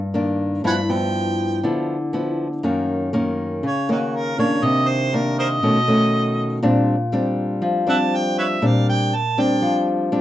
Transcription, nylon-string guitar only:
Already playing: G2
0.14 D#3 A#3 D4
0.64 G2 F3 B3 E4
0.89 F3 B3 E4
1.63 D3 F3 B3 E4
2.13 F3 B3 E4
2.63 F#2 D#3 A#3 C#4
3.13 D#3 A#3 C#4
3.63 C#3
3.89 D#3 A#3 C#4
4.38 D#3 A#3 D4
4.63 C3
5.13 D#3 A#3 D4
5.63 B2 D#3 A3 C#4
5.87 D#3 A3 C#4
6.62 A#2 G3 C4 D4
7.12 G3 C4 D4
7.62 F3
7.87 G3 C4 D4
8.62 A#2 G3 C4 D4
9.38 G3 C4 D4
9.62 F3
10.12 G3 C4 D4

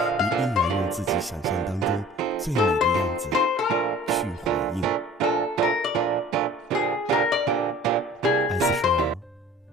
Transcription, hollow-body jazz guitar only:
Already playing: A#2 D3 F3 A#3 D4 A4
0.31 A#2 D3 F3 A#3 D4 A4
0.70 G2 D3 F3 A#3 D4 G4
1.07 G2 D3 F3 A#3 D4 G4
1.44 G2 D3 F3 A#3 D4 G4
1.82 G2 D3 F3 A#3 D4 G4
2.19 F3 C4 D#4 A4
2.55 F3 C4 D#4 A4
2.94 F3 C4 D#4 A4
3.32 F3 C4 D#4 A4
3.70 A#2 F3 A3 D4 F4 A#4
4.08 A#2 F3 A3 D4 F4 A#4
4.46 A#2 F3 A3 D4 F4 A#4
4.83 A#2 F3 A3 D4 F4 A#4
5.20 A#2 F3 A3 D4 F4 A#4
5.58 A#2 F3 A3 D4 F4 A#4
5.95 A#2 F3 A3 D4 F4 A#4
6.33 A#2 F3 A3 D4 F4 A#4
6.70 A#2 D3 F3 A#3 D4 G4
7.09 A#2 D3 F3 A#3 D4 G4
7.47 A#2 D3 F3 A#3 D4 G4
7.84 A#2 D3 F3 A#3 D4 G4
8.23 C3 G3 A#3 E4 G4
8.60 C3 G3 A#3 E4 G4
8.98 C3 G3 A#3 E4 G4

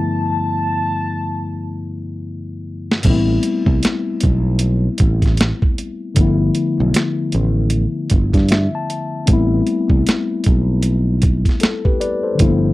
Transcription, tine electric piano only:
Already playing: G2 D3 F3 A3 B3 E4
3.03 B2 G3 A3
3.08 B3 C4 E4
6.15 D3 F3 A3
6.19 B3 E4
8.51 E5
8.75 A5
9.26 G3 A3 C4
9.31 B3 E4
11.61 A4
11.85 G4 B4
12.01 B4 D5
12.23 A4 C5
12.35 D3 F3 A3
12.40 A#3 E4
12.46 B3

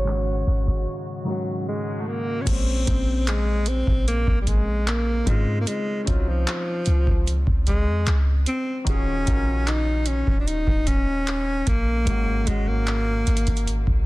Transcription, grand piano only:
Already playing: G#2 D#3 C#4 F#4
0.05 G#2 D#3 C#4
0.10 F#4
1.25 G#2 D#3 C#4
1.30 F#4
2.44 A#2 G#3 C4
2.49 C#4
2.85 A#2 G#3 C4
2.89 C#3
5.25 C#3 C4 D#4
5.29 F4
6.04 C4 C#4 D#4
6.09 F4
8.85 D#3 C#4 F4 F#4
8.89 G#4
9.25 D#3 C#4 F4 F#4
9.30 A#4
12.05 G#2 G#3 C#4
12.10 F#4
12.45 G#2 G#3 C#4
12.50 F#4

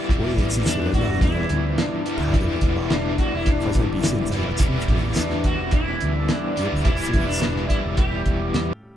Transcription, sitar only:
0.66 D4
0.94 F#4
1.22 E4
1.80 D4
2.92 D4
3.20 F#4
3.35 E4
3.49 D4
5.18 D4
5.45 F#4
5.73 E4
6.30 D4
6.85 E4
7.26 D4
7.68 E4
7.98 G4

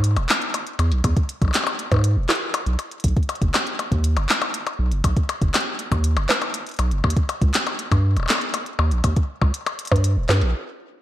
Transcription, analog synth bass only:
Already playing: G#2
0.17 E1
0.79 E2
0.92 B1
1.04 E2
1.42 B1
1.92 G#2
2.16 E1
2.66 B1
3.04 B1
3.42 F#1
3.92 D#2
4.17 F#1
4.79 B1
4.92 F#1
5.04 B1
5.41 F#1
5.92 D#2
6.16 F#1
6.79 B1
6.92 F#1
7.04 D#2
7.42 C#2
7.91 G2
8.16 D#1
8.79 D#2
8.91 A#1
9.04 D#2
9.42 C#2
9.92 G2
10.16 D#1
10.29 G2
10.42 A#1

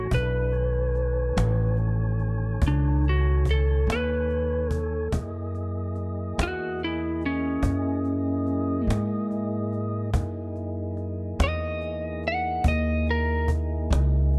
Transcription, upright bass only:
0.12 B1
1.37 A1
2.62 C#2
3.87 D#2
5.13 F#2
6.38 E2
7.63 F#2
8.87 G#2
10.14 F#2
11.39 E2
12.64 D#2
13.90 C#2

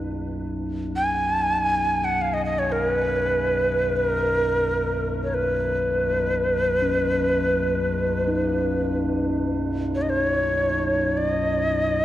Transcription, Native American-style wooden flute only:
0.96 G#5
2.04 F#5
2.21 F5
2.34 D#5
2.45 D#5
2.59 C#5
2.72 A#4
2.88 B4
3.96 A#4
5.24 C#5
5.34 B4
9.95 C#5
10.02 D#5
10.09 C#5
11.17 D#5

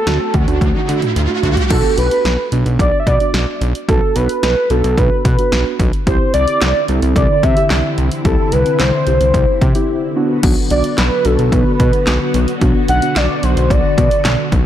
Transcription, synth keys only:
0.07 A3 D4 F#4
0.48 A3 D4 F#4
0.88 A3 D4 F#4
1.29 A3 D4 F#4
1.70 B3 D4 F#4
2.52 B3 D4 F#4
3.20 B3 D4 F#4
3.89 B3 D4 F#4
4.70 B3 D4 F#4
5.39 B3 D4 F#4
6.07 C4 E4 G4
6.89 C4 E4 A4
7.57 C4 E4 G4
8.25 C4 E4 G4
9.07 C4 E4 G4
9.75 C4 E4 G4
10.16 B3 D4 F#4
10.43 B3 D4 F#4
10.71 B3 D4 F#4
11.25 B3 D4 F#4
12.61 B3 D4 F#4
12.89 B3 D4 F#4
13.02 B3 D4 F#4

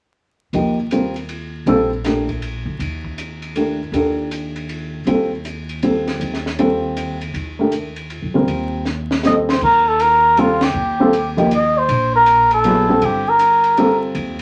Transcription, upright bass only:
0.53 D#2
1.66 A#1
2.65 D2
2.79 D#2
3.92 D#2
5.06 D#2
6.20 D#2
7.34 D#2
8.22 F2
8.35 D2
8.48 D#2
9.61 D#2
10.74 D#2
11.88 A#1
13.01 G1
14.15 D#2

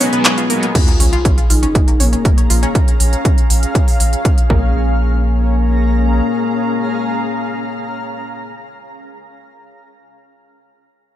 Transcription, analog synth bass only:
1.00 A#1
1.50 A#1
2.00 A#1
2.50 A#1
3.00 A#1
3.50 A#1
4.00 A#1
4.50 A#1

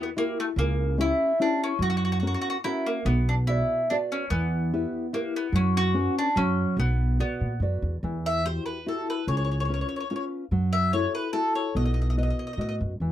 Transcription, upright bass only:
0.56 C#2
1.79 F#2
3.05 B1
4.30 E2
5.52 F#2
6.36 F#2
6.77 B1
7.41 A#2
7.60 F#2
7.82 E2
8.03 E2
9.27 C#2
10.51 F#2
11.75 B1
12.57 A2
12.81 F#2
13.00 E2

